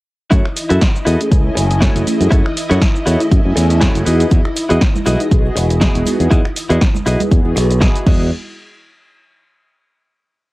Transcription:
0.31 F#2 A3 C#4 E4 F#4 G#4 A4 C#5 D#5, kick, closed hi-hat, shaker
0.45 finger snap
0.56 muted clean electric guitar stroke, open hi-hat, shaker
0.69 F#2 E4 F#4 A4 E5, closed hi-hat, shaker
0.81 kick, snare, closed hi-hat, shaker
0.94 muted clean electric guitar stroke, shaker
1.05 E2 E4 F#4 A4 D#5, open hi-hat, shaker
1.20 A3 C#4 E4 G#4, closed hi-hat, shaker
1.31 C#2 A3 C#4 E4 G#5, muted clean electric guitar stroke, kick, closed hi-hat, shaker
1.55 F#1, muted clean electric guitar stroke, open hi-hat, shaker
1.69 A3 C#4 E4 G#5, muted clean electric guitar stroke, closed hi-hat, shaker
1.81 E4 F#4 A4 C#5, kick, snare, closed hi-hat, shaker
1.95 F#1, closed hi-hat, shaker
2.07 A3 C#4 E4 G#4, muted fingered electric bass stroke, open hi-hat, shaker
2.21 F#2, closed hi-hat, shaker
2.31 F#2 A3 C#4 E4 F#4 G#4 A4 C#5, kick, closed hi-hat, shaker
2.46 finger snap
2.56 muted clean electric guitar stroke, open hi-hat, shaker
2.70 F#2 E4 F#4 A4 C#5, closed hi-hat, shaker
2.82 kick, snare, closed hi-hat, shaker
2.94 muted clean electric guitar stroke, shaker
3.06 E2 E4 F#4 A4 C#5, open hi-hat, shaker
3.20 A3 C#4 E4 G#4, closed hi-hat, shaker
3.31 F#2 A3 C#4 E4 G#5, muted clean electric guitar stroke, kick, closed hi-hat, shaker
3.45 F#2
3.56 E2, muted clean electric guitar stroke, open hi-hat, shaker
3.69 A3 C#4 E4 G#5, muted clean electric guitar stroke, closed hi-hat, shaker
3.81 E4 F#4 A4 C#5, kick, snare, closed hi-hat, shaker
3.95 F#1, closed hi-hat, shaker
4.05 E2 B3 D#4 E4 F#4 G#4 D#5, open hi-hat, shaker
4.20 closed hi-hat, shaker
4.31 E2 B3 D#4 F#4 G#4, kick, closed hi-hat, shaker
4.45 finger snap, shaker
4.56 muted clean electric guitar stroke, open hi-hat, shaker
4.69 E2 E4 F#4 G#4 D#5, closed hi-hat, shaker
4.81 kick, snare, closed hi-hat, shaker
4.95 muted clean electric guitar stroke, high conga, shaker
5.06 B1 E4 F#4 G#4 D#5, open hi-hat, shaker
5.20 B3 D#4 F#4 G#4, closed hi-hat, shaker
5.31 B1 B3 F#4 G#4 D#5, muted clean electric guitar stroke, kick, closed hi-hat, shaker
5.45 shaker
5.56 E1, muted clean electric guitar stroke, open hi-hat, shaker
5.69 B3 F#4 G#4 D#5, muted clean electric guitar stroke, closed hi-hat, shaker
5.81 E4 F#4 G#4 D#5, kick, snare, closed hi-hat, shaker
5.95 E1, closed hi-hat, shaker
6.06 B3 D#4 F#4 G#4, muted fingered electric bass stroke, open hi-hat, high conga, shaker
6.20 E2, closed hi-hat, shaker
6.31 E2 B3 D#4 E4 F#4 G#4 D#5, kick, closed hi-hat, shaker
6.45 finger snap, shaker
6.56 muted clean electric guitar stroke, open hi-hat, shaker
6.70 E2 E4 F#4 G#4 D#5, closed hi-hat, shaker
6.81 kick, snare, closed hi-hat, shaker
6.95 muted clean electric guitar stroke, high conga, shaker
7.06 B1 E4 F#4 G#4 D#5, open hi-hat, shaker
7.20 B3 D#4 F#4 G#4, closed hi-hat, high conga, shaker
7.31 E2 B3 F#4 G#4, muted clean electric guitar stroke, kick, closed hi-hat, shaker
7.45 E2, shaker
7.56 B1, muted clean electric guitar stroke, open hi-hat, shaker
7.70 B3 F#4 G#4, muted clean electric guitar stroke, closed hi-hat, shaker
7.81 E4 F#4 G#4 D#5, kick, snare, closed hi-hat, shaker
7.96 closed hi-hat, shaker
8.06 E2 B3 D#4 F#4 G#4 D#5, kick, crash, high conga, shaker
8.21 shaker

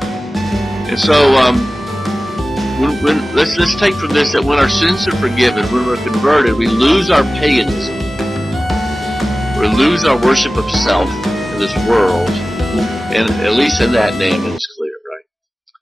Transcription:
Already playing: A1 B2 D3 B3 F#4
0.01 F#3 B3 D4 F#4, snare, clap, tambourine
0.34 F#1 A5, snare, tambourine
0.44 snare
0.52 G1 G2 D3 G3 A#3 D4 F#4, kick, snare, closed hi-hat, tambourine
0.78 A5
0.84 G5, closed hi-hat, tambourine
0.94 F#1
1.02 G1 E3 G3 A#3 C4 D4 E4 G4, snare, clap, closed hi-hat, tambourine
1.36 F#3 D4 F#4 E5, closed hi-hat, tambourine
1.45 A#1
1.53 A1 D3 A#3 D4 G4 D5, kick, snare, closed hi-hat, tambourine
1.87 G1 D3 A#3 A4, closed hi-hat, tambourine
2.05 G3 A#3 D4 F#4 G4, snare, clap, closed hi-hat, tambourine
2.38 C2 C3 E3 C4 E4 G4 A5, kick, closed hi-hat, tambourine
2.56 snare, closed hi-hat, tambourine
2.89 G5, closed hi-hat, tambourine
2.99 F#2
3.07 E2 G3 C4 E4 F#4 G4, snare, clap, closed hi-hat, tambourine
3.41 E5, closed hi-hat
3.50 E2
3.58 B2 D3 B3 D4 F#4 D5, kick, snare, closed hi-hat, tambourine
3.91 F#1, closed hi-hat, tambourine
4.10 F#3 B3 D4 F#4, snare, clap, closed hi-hat, tambourine
4.42 F#1, kick, closed hi-hat, tambourine
4.60 G1 G2 D3 G3 A#3 D4 F#4 D5, kick, snare, closed hi-hat, tambourine
4.93 G5, closed hi-hat, tambourine
5.02 F#1
5.11 G1 E3 G3 A#3 C4 D4 E4 G4 A#4, snare, clap, closed hi-hat, tambourine
5.44 F#3 D4 F#4 F#5, closed hi-hat, tambourine
5.54 A#1
5.62 A1 D3 A#3 D4 G4 E5, kick, snare, closed hi-hat, tambourine
5.95 G1 D3 A#3 A4, closed hi-hat, tambourine
6.07 D5
6.14 G3 A#3 D4 G4 A4 C5, snare, clap, closed hi-hat, tambourine
6.46 C2 C3 E3 C4 D#4 G4, kick, closed hi-hat, tambourine
6.53 E4
6.65 D5, snare, closed hi-hat, tambourine
6.98 G5, closed hi-hat, tambourine
7.07 D2
7.16 C2 G3 C4 E4 G4 F#5, snare, clap, closed hi-hat, tambourine
7.49 closed hi-hat, tambourine
7.59 C2
7.67 E2 C4 E4 G4 E5, kick, snare, closed hi-hat, tambourine
8.00 C2, kick, closed hi-hat, tambourine
8.18 G1 G3 C4 E4 G4 E5, snare, clap, tambourine
8.36 mid tom
8.51 C#2 F#5, floor tom, tambourine
8.69 D2 D3 A3 D4 F#4 A4, kick, snare, crash, tambourine
9.02 A3 D4 F#4 A4, closed hi-hat, tambourine
9.11 C2
9.20 C2 A3 D4 F#4 A4 F#5, snare, clap, closed hi-hat, tambourine
9.53 closed hi-hat, tambourine
9.63 E2
9.72 D2 A3 D4 F#4 A4 D5, kick, snare, closed hi-hat, tambourine
10.04 A1, closed hi-hat, tambourine
10.22 A3 D4 F#4 A4 C5, snare, clap, closed hi-hat, tambourine
10.55 A#1, kick, snare, closed hi-hat, tambourine
10.73 B1 B2 D#3 B3 D#4 F#4 A4 B4, kick, snare, closed hi-hat
11.06 B3 D#4 F#4 A4, closed hi-hat, tambourine
11.15 A1
11.24 A1 F#3 B3 D#4 F#4 A4 B4 D#5, snare, clap, closed hi-hat, tambourine
11.57 D#5, closed hi-hat, tambourine
11.66 C2
11.75 B1 B3 D#4 F#4 A4 F#5, kick, snare, closed hi-hat, tambourine
11.93 closed hi-hat
12.08 F#1 F#5, closed hi-hat, tambourine
12.26 F#3 B3 D#4 F#4 A4 E5, snare, clap, closed hi-hat, tambourine
12.59 E2 E3 B3 E4 G4 B4 E5, kick, snare, tambourine, crash
12.77 B2 G3 E4 F#5, snare, closed hi-hat, tambourine
13.09 B3 E4 G4 B4, closed hi-hat, tambourine
13.19 F#2
13.28 E2 B3 E4 G4 B4 F#5, snare, clap, closed hi-hat, tambourine
13.62 closed hi-hat
13.70 E2
13.79 G2 B3 E4 G4 B4 E5, kick, snare, closed hi-hat, tambourine
14.11 F#2, closed hi-hat, tambourine
14.30 B3 E4 G4 B4 D5, snare, clap, closed hi-hat, tambourine

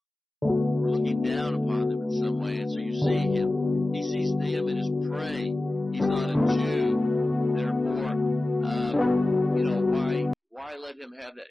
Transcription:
0.42 D3 A3
0.47 B3 F#4
3.01 D3 G3
3.06 B3 F#4
6.00 D3 G3 B3 G4
6.35 D3 A3
6.39 B3 F4
6.48 F#4
8.94 D3 G3
8.99 B3 F#4

